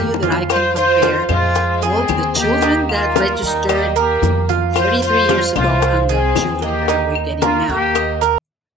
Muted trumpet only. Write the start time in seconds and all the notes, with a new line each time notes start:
Already playing: G4
0.51 C5
0.77 C5
1.30 F4
1.83 G#4
2.37 G4
2.90 F4
3.44 D#4
3.71 G4
3.97 G4
4.77 C5
5.04 C5
5.57 F4
6.10 G#4
6.64 G4
7.43 F4
7.70 G4